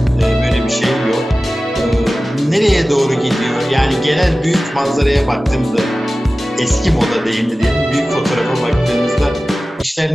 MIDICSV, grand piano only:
0, 0, Header, 1, 2, 480
1, 0, Start_track
1, 0, Key_signature, 1, "minor"
1, 0, Tempo, 618557
1, 163, Time_signature, 4, 2, 24, 8
1, 7629, End_track
2, 0, Start_track
2, 0, Title_t, "Grand piano"
2, 0, Program_c, 0, 0
2, 0, Note_on_c, 0, 47, 93
2, 0, Note_on_c, 0, 57, 82
2, 0, Note_on_c, 0, 62, 94
2, 0, Note_on_c, 0, 64, 84
2, 0, Note_on_c, 0, 73, 103
2, 141, Note_off_c, 0, 47, 0
2, 143, Note_off_c, 0, 57, 0
2, 143, Note_off_c, 0, 62, 0
2, 145, Note_off_c, 0, 64, 0
2, 145, Note_off_c, 0, 73, 0
2, 163, Note_on_c, 0, 47, 97
2, 165, Note_on_c, 0, 57, 85
2, 168, Note_on_c, 0, 62, 83
2, 170, Note_on_c, 0, 64, 78
2, 172, Note_on_c, 0, 73, 96
2, 383, Note_off_c, 0, 47, 0
2, 384, Note_off_c, 0, 57, 0
2, 386, Note_off_c, 0, 62, 0
2, 388, Note_off_c, 0, 64, 0
2, 390, Note_off_c, 0, 73, 0
2, 394, Note_on_c, 0, 47, 91
2, 396, Note_on_c, 0, 57, 95
2, 397, Note_on_c, 0, 62, 81
2, 399, Note_on_c, 0, 64, 89
2, 403, Note_on_c, 0, 73, 110
2, 621, Note_off_c, 0, 47, 0
2, 622, Note_off_c, 0, 57, 0
2, 623, Note_off_c, 0, 62, 0
2, 624, Note_off_c, 0, 64, 0
2, 626, Note_off_c, 0, 73, 0
2, 652, Note_on_c, 0, 47, 91
2, 653, Note_on_c, 0, 57, 81
2, 656, Note_on_c, 0, 62, 91
2, 657, Note_on_c, 0, 64, 95
2, 659, Note_on_c, 0, 73, 105
2, 1315, Note_off_c, 0, 47, 0
2, 1316, Note_off_c, 0, 57, 0
2, 1317, Note_off_c, 0, 62, 0
2, 1318, Note_off_c, 0, 64, 0
2, 1319, Note_off_c, 0, 73, 0
2, 1368, Note_on_c, 0, 47, 89
2, 1370, Note_on_c, 0, 57, 94
2, 1371, Note_on_c, 0, 62, 86
2, 1374, Note_on_c, 0, 64, 80
2, 1375, Note_on_c, 0, 73, 110
2, 2033, Note_off_c, 0, 47, 0
2, 2034, Note_off_c, 0, 57, 0
2, 2035, Note_off_c, 0, 62, 0
2, 2036, Note_off_c, 0, 64, 0
2, 2037, Note_off_c, 0, 73, 0
2, 2086, Note_on_c, 0, 52, 90
2, 2087, Note_on_c, 0, 62, 92
2, 2090, Note_on_c, 0, 66, 86
2, 2092, Note_on_c, 0, 67, 87
2, 2093, Note_on_c, 0, 69, 104
2, 2424, Note_off_c, 0, 52, 0
2, 2425, Note_off_c, 0, 62, 0
2, 2426, Note_off_c, 0, 66, 0
2, 2428, Note_off_c, 0, 67, 0
2, 2428, Note_off_c, 0, 69, 0
2, 2448, Note_on_c, 0, 52, 96
2, 2451, Note_on_c, 0, 62, 94
2, 2453, Note_on_c, 0, 66, 92
2, 2454, Note_on_c, 0, 67, 87
2, 2456, Note_on_c, 0, 69, 108
2, 2889, Note_off_c, 0, 52, 0
2, 2891, Note_off_c, 0, 62, 0
2, 2892, Note_off_c, 0, 66, 0
2, 2892, Note_off_c, 0, 67, 0
2, 2893, Note_off_c, 0, 69, 0
2, 2926, Note_on_c, 0, 52, 95
2, 2927, Note_on_c, 0, 62, 90
2, 2930, Note_on_c, 0, 66, 82
2, 2931, Note_on_c, 0, 67, 84
2, 2934, Note_on_c, 0, 69, 114
2, 3026, Note_off_c, 0, 52, 0
2, 3029, Note_off_c, 0, 62, 0
2, 3030, Note_off_c, 0, 66, 0
2, 3032, Note_off_c, 0, 67, 0
2, 3035, Note_off_c, 0, 69, 0
2, 3038, Note_on_c, 0, 52, 94
2, 3040, Note_on_c, 0, 62, 88
2, 3042, Note_on_c, 0, 66, 90
2, 3044, Note_on_c, 0, 67, 97
2, 3047, Note_on_c, 0, 69, 101
2, 3708, Note_off_c, 0, 52, 0
2, 3710, Note_off_c, 0, 62, 0
2, 3710, Note_off_c, 0, 66, 0
2, 3711, Note_off_c, 0, 67, 0
2, 3713, Note_off_c, 0, 69, 0
2, 3751, Note_on_c, 0, 47, 94
2, 3753, Note_on_c, 0, 57, 83
2, 3756, Note_on_c, 0, 62, 90
2, 3757, Note_on_c, 0, 64, 85
2, 3759, Note_on_c, 0, 73, 103
2, 3980, Note_off_c, 0, 47, 0
2, 3981, Note_off_c, 0, 57, 0
2, 3982, Note_off_c, 0, 62, 0
2, 3982, Note_off_c, 0, 64, 0
2, 3984, Note_off_c, 0, 73, 0
2, 4002, Note_on_c, 0, 47, 91
2, 4005, Note_on_c, 0, 57, 85
2, 4007, Note_on_c, 0, 62, 86
2, 4009, Note_on_c, 0, 64, 79
2, 4010, Note_on_c, 0, 73, 98
2, 4222, Note_off_c, 0, 47, 0
2, 4224, Note_off_c, 0, 57, 0
2, 4227, Note_off_c, 0, 62, 0
2, 4227, Note_off_c, 0, 64, 0
2, 4229, Note_off_c, 0, 73, 0
2, 4233, Note_on_c, 0, 47, 91
2, 4236, Note_on_c, 0, 57, 92
2, 4238, Note_on_c, 0, 62, 82
2, 4239, Note_on_c, 0, 64, 88
2, 4242, Note_on_c, 0, 73, 107
2, 4461, Note_off_c, 0, 47, 0
2, 4462, Note_off_c, 0, 57, 0
2, 4463, Note_off_c, 0, 62, 0
2, 4464, Note_off_c, 0, 64, 0
2, 4465, Note_off_c, 0, 73, 0
2, 4489, Note_on_c, 0, 47, 91
2, 4491, Note_on_c, 0, 57, 83
2, 4494, Note_on_c, 0, 62, 94
2, 4495, Note_on_c, 0, 64, 90
2, 4496, Note_on_c, 0, 73, 104
2, 5154, Note_off_c, 0, 47, 0
2, 5155, Note_off_c, 0, 57, 0
2, 5156, Note_off_c, 0, 62, 0
2, 5157, Note_off_c, 0, 64, 0
2, 5158, Note_off_c, 0, 73, 0
2, 5204, Note_on_c, 0, 47, 86
2, 5207, Note_on_c, 0, 57, 93
2, 5208, Note_on_c, 0, 62, 84
2, 5211, Note_on_c, 0, 64, 83
2, 5213, Note_on_c, 0, 73, 107
2, 5872, Note_off_c, 0, 47, 0
2, 5873, Note_off_c, 0, 57, 0
2, 5873, Note_off_c, 0, 62, 0
2, 5875, Note_off_c, 0, 64, 0
2, 5876, Note_off_c, 0, 73, 0
2, 5926, Note_on_c, 0, 52, 89
2, 5928, Note_on_c, 0, 62, 90
2, 5930, Note_on_c, 0, 66, 89
2, 5932, Note_on_c, 0, 67, 87
2, 5933, Note_on_c, 0, 69, 109
2, 6264, Note_off_c, 0, 52, 0
2, 6265, Note_off_c, 0, 62, 0
2, 6266, Note_off_c, 0, 66, 0
2, 6267, Note_off_c, 0, 67, 0
2, 6268, Note_off_c, 0, 69, 0
2, 6286, Note_on_c, 0, 52, 100
2, 6288, Note_on_c, 0, 62, 94
2, 6290, Note_on_c, 0, 66, 92
2, 6292, Note_on_c, 0, 67, 86
2, 6295, Note_on_c, 0, 69, 108
2, 6728, Note_off_c, 0, 52, 0
2, 6729, Note_off_c, 0, 62, 0
2, 6730, Note_off_c, 0, 66, 0
2, 6731, Note_off_c, 0, 67, 0
2, 6733, Note_off_c, 0, 69, 0
2, 6763, Note_on_c, 0, 52, 94
2, 6765, Note_on_c, 0, 62, 89
2, 6767, Note_on_c, 0, 66, 84
2, 6770, Note_on_c, 0, 67, 87
2, 6771, Note_on_c, 0, 69, 111
2, 6863, Note_off_c, 0, 52, 0
2, 6867, Note_off_c, 0, 62, 0
2, 6869, Note_off_c, 0, 66, 0
2, 6870, Note_off_c, 0, 67, 0
2, 6872, Note_off_c, 0, 69, 0
2, 6875, Note_on_c, 0, 52, 98
2, 6878, Note_on_c, 0, 62, 85
2, 6880, Note_on_c, 0, 66, 85
2, 6881, Note_on_c, 0, 67, 95
2, 6884, Note_on_c, 0, 69, 99
2, 7547, Note_off_c, 0, 52, 0
2, 7549, Note_off_c, 0, 62, 0
2, 7550, Note_off_c, 0, 66, 0
2, 7550, Note_off_c, 0, 67, 0
2, 7551, Note_off_c, 0, 69, 0
2, 7591, Note_on_c, 0, 47, 91
2, 7593, Note_on_c, 0, 57, 85
2, 7594, Note_on_c, 0, 62, 90
2, 7596, Note_on_c, 0, 64, 87
2, 7599, Note_on_c, 0, 73, 100
2, 7629, Note_off_c, 0, 47, 0
2, 7629, Note_off_c, 0, 57, 0
2, 7629, Note_off_c, 0, 62, 0
2, 7629, Note_off_c, 0, 64, 0
2, 7629, Note_off_c, 0, 73, 0
2, 7629, End_track
0, 0, End_of_file